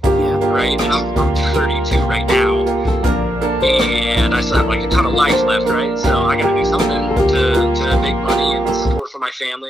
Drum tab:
HH |x-xxx-xxx-x-x-x-|x-xxx-xxx-x-x-x-|x-x-x-xxx-x-x-x-|
SD |----r--r----r---|----r--r----r---|----r--r----r---|
BD |o-----o---o----o|o-----o-o-o-----|o-----o---o----o|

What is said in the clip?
Yeah. Right. And I'm I'm 32 right now and I still have like a ton of life left, right? So I got to do something to to make money and support for my family